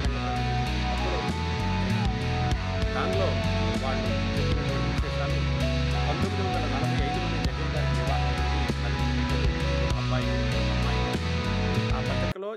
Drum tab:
CC |x-x-x-x-x-x-x-x-|x-x-x-x-x-x-x-x-|x-x-x-x-x-x-x-x-|x-x-x-x-x-x-x-x-|
SD |--------o-------|--------o-------|--------o-------|---o----o-------|
BD |o------------o--|o-o----------o--|o------------o--|o------------o--|

CC |x-x-x-x-x-x-x-x-|
SD |--------o-------|
BD |o------------o--|